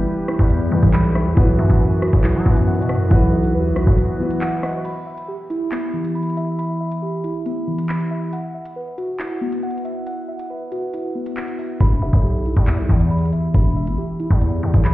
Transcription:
Already playing: E3 G3 B3 G4 B4 E5 B5
0.07 G4
0.28 E4, cross-stick, closed hi-hat
0.39 E2, kick
0.50 B3, closed hi-hat
0.69 E2 E3 G3 B3
0.73 G4 B4
0.83 B1, kick, closed hi-hat
0.94 B5, clap
1.04 closed hi-hat
1.15 E5, cross-stick
1.26 E2
1.34 B1 E3 F#3 B3 F#4 F#5, kick, closed hi-hat
1.38 F#4 B4
1.59 F#2 E5
1.70 F#2, kick, closed hi-hat
1.81 B4
2.02 F#4, cross-stick, closed hi-hat
2.13 B1, kick
2.24 E4, clap, closed hi-hat
2.35 F#3
2.43 F#2 E3 F#3 B3, kick
2.47 F#4 B4
2.57 closed hi-hat
2.67 F#5, closed hi-hat
2.75 B2, closed hi-hat
2.82 closed hi-hat
2.89 E5, cross-stick, closed hi-hat
2.95 F#2
3.08 B1 E3 F#3 B3 F#5, kick, closed hi-hat
3.12 F#4 B4
3.33 E5
3.44 closed hi-hat
3.54 D#2 B4
3.71 B1
3.76 F#4, cross-stick, closed hi-hat
3.87 B1, kick
3.98 E4, closed hi-hat
4.17 E3 F#3 B3
4.21 F#4 B4
4.31 closed hi-hat
4.41 E5 F#5, clap
4.52 closed hi-hat
4.63 D#5 E5, cross-stick, open hi-hat
4.85 B5, closed hi-hat, crash
5.07 E5
5.18 closed hi-hat
5.28 G4
5.50 E4, closed hi-hat
5.72 B3, clap, closed hi-hat
5.93 E3
6.04 closed hi-hat
6.15 B5, closed hi-hat
6.23 closed hi-hat
6.30 closed hi-hat
6.37 E5, closed hi-hat
6.59 B5, closed hi-hat
6.81 E5
6.92 closed hi-hat
7.02 G4
7.24 E4, closed hi-hat
7.46 B3, closed hi-hat
7.67 E3
7.78 closed hi-hat
7.89 B5, clap
8.00 closed hi-hat
8.11 E5
8.33 F#5, closed hi-hat
8.54 E5
8.65 closed hi-hat
8.76 B4
8.98 F#4, closed hi-hat
9.20 E4, clap, closed hi-hat
9.41 B3
9.52 closed hi-hat
9.63 F#5, closed hi-hat
9.70 closed hi-hat
9.78 closed hi-hat
9.85 E5, closed hi-hat
10.07 F#5, closed hi-hat
10.28 E5
10.39 closed hi-hat
10.50 B4
10.72 F#4, closed hi-hat
10.94 E4, closed hi-hat
11.15 B3
11.26 closed hi-hat
11.37 F#5, clap
11.48 closed hi-hat
11.59 E5, open hi-hat
11.81 E1 B5, kick, closed hi-hat
12.02 E1 E5
12.13 B1, kick, closed hi-hat
12.24 G4
12.46 E4, closed hi-hat
12.57 E2, kick
12.67 B3, clap, closed hi-hat
12.78 B1
12.89 E2 E3, kick
13.00 closed hi-hat
13.11 B5, closed hi-hat
13.18 closed hi-hat
13.25 closed hi-hat
13.33 E5, closed hi-hat
13.54 E1 B5, kick, closed hi-hat
13.76 E5
13.87 G1, closed hi-hat
13.98 G4
14.20 E4, closed hi-hat
14.30 E2, kick
14.41 B3, closed hi-hat
14.63 E2 E3
14.74 B1, kick, closed hi-hat
14.85 B5, clap

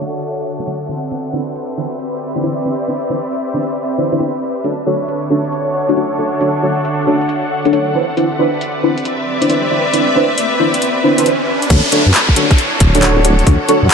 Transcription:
Already playing: D3 D4 F#4 A4 C#5 E5 F#5
0.01 D4 F#4 A4 C#5
0.15 closed hi-hat
0.23 closed hi-hat
0.59 D4 F#4 A4 C#5, closed hi-hat
0.67 D4 F#4 A4 C#5, closed hi-hat
0.89 C4 D4 E4 G4 B4 C5 D5 E5
1.11 D4 E4 B4 C5, closed hi-hat
1.30 D4 E4 B4 C5
1.55 closed hi-hat
1.77 D4 E4 B4 C5
1.92 E5, closed hi-hat
1.99 closed hi-hat
2.06 D5
2.36 D4 E4 B4 C5, closed hi-hat
2.44 D4 E4 B4 C5, closed hi-hat
2.66 D4 E4 B4 C5
2.88 D4 E4 B4 C5, closed hi-hat
3.10 D4 E4 B4 C5
3.32 closed hi-hat
3.54 D4 E4 B4 C5
3.68 closed hi-hat
3.76 closed hi-hat
3.98 D4 E4 B4 C5
4.12 D4 E4 B4 C5, closed hi-hat
4.20 D4 E4, closed hi-hat
4.64 D3 D4 F#4 A4 C#5 E5, closed hi-hat
4.84 D4 F#4 A4 C#5
5.00 A4
5.08 closed hi-hat
5.30 D4 F#4 A4 C#5
5.45 closed hi-hat
5.52 closed hi-hat
5.68 F#5
5.89 D4 F#4 A4 C#5, closed hi-hat
5.97 D4 F#4 A4 C#5, closed hi-hat
6.19 D4 F#4 A4 C#5
6.41 D4 F#4 A4 C#5, closed hi-hat
6.63 D4 F#4 A4 C#5
6.85 closed hi-hat
7.07 D4 F#4 A4 C#5
7.21 closed hi-hat
7.29 closed hi-hat
7.65 D4 F#4 A4 C#5, closed hi-hat
7.73 D4 F#4 A4 C#5, closed hi-hat
7.95 C4 D4 E4 G4 B4 C5 D5 E5
8.17 D4 E4 B4 C5, closed hi-hat, riser
8.36 D4 E4 B4 C5
8.54 D5
8.61 closed hi-hat
8.83 D4 E4 B4 C5
8.98 closed hi-hat
9.05 E5, closed hi-hat
9.42 D4 E4 B4 C5, closed hi-hat
9.49 D4 E4 B4 C5, closed hi-hat
9.71 D4 E4 B4 C5
9.93 D4 E4 B4 C5, closed hi-hat
10.16 D4 E4 B4 C5
10.38 closed hi-hat
10.60 D4 E4 B4 C5
10.74 closed hi-hat
10.82 closed hi-hat
11.04 D4 E4 B4 C5
11.18 D4 E4 B4 C5, closed hi-hat
11.26 D4 E4 B4 C5, closed hi-hat
11.62 closed hi-hat
11.70 D2 D4 E4 F#4 A4 C#5, kick, closed hi-hat, crash, downlifter
11.92 D4 F#4 A4 C#5, closed hi-hat
12.06 F#2
12.11 A4, clap, closed hi-hat
12.29 kick
12.36 D4 F#4 A4 C#5, closed hi-hat
12.51 C#5, kick, cross-stick, closed hi-hat
12.58 closed hi-hat
12.80 D1, kick, closed hi-hat
12.95 D4 F#4 A4 C#5, closed hi-hat
13.02 D4 F#4 A4 C#5, clap, closed hi-hat
13.21 D4 F#4 A4 C#5 F#5, cross-stick, closed hi-hat
13.39 closed hi-hat
13.47 D2 D4 F#4 A4 C#5, kick, closed hi-hat
13.68 D4 F#4 A4 C#5, closed hi-hat
13.83 F#2

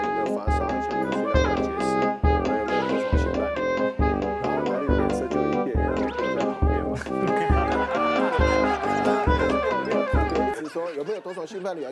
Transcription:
Already playing: G#4
0.03 F#1, davul high
0.17 davul high
0.26 G#3 C4, davul high
0.38 davul high
0.47 F1 G#4, davul low
0.60 G4
0.68 G#3 C4 G#4, davul high
0.91 C2 G#4, davul high
1.03 B4
1.12 G#3 C4 C5, davul high
1.25 D5
1.34 F1 C5, davul low
1.45 G#4
1.54 G#3 C4 G4, davul high
1.77 C2 G#4, davul high
2.01 G#3 C4, davul high
2.23 F1 G#4, davul low
2.36 G4
2.45 G#3 C4 G#4, davul high
2.67 C2 G#4, davul high
2.80 B4
2.89 G#3 C4 C5, davul high
3.08 F1 B4 C5
3.13 B4, davul low
3.23 C5, davul high
3.33 G#3 C4 D5, davul high
3.55 F1 C5, davul high
3.68 davul high
3.77 G#3 C4 C5, davul high
3.90 davul high
3.98 G1 G#4, davul low
4.12 G4
4.20 G3 B3 G#4, davul high
4.43 D2 G#4, davul high
4.57 B4
4.64 G3 B3 C5, davul high
4.69 C5
4.75 D5 D#5
4.79 D5
4.87 G1 B4, davul low
4.99 G4
5.10 G3 B3 F4, davul high
5.30 D2 G4, davul high
5.35 G4
5.53 G3 B3, davul high
5.75 F1 G#4, davul low
5.89 C5
5.96 G#3 C4 B4, davul high
6.03 G#4
6.07 G#4 B4
6.14 B4
6.19 C2 C5, davul high
6.24 C5
6.35 G#4
6.40 G#3 C4, davul high
6.44 G4
6.62 F1 G#4, davul low
6.67 G#4
6.74 G4, davul high
6.78 G4
6.84 G#3 C4
7.06 C2 G4, davul high
7.27 G#3 C4 G#4, davul high
7.50 G#1 G4, davul low
7.62 G#4, davul high
7.67 G#4
7.72 G#3 C4 B4, davul high
7.85 C5
7.95 D#2 D5, davul high
8.07 davul high
8.16 G#3 C4 C5, davul high
8.30 B4, davul high
8.38 G#1 C5, davul low
8.51 davul high
8.60 G#3 C4 G#4
8.64 G#4
8.72 G4
8.82 G1 G#4, davul high
8.95 davul high
9.04 G#3 C4 G#4, davul high
9.18 davul high
9.26 F1 B4, davul low
9.38 C5, davul high
9.47 G#3 C4 D5, davul high
9.61 C5
9.70 C2 B4, davul high
9.81 C5, davul high
9.85 C5
9.91 G#3 C4 D5, davul high
10.04 C5, davul high
10.13 F1 G#4, davul low
10.26 G4, davul high
10.35 G#3 C4 G#4, davul high
10.48 davul high

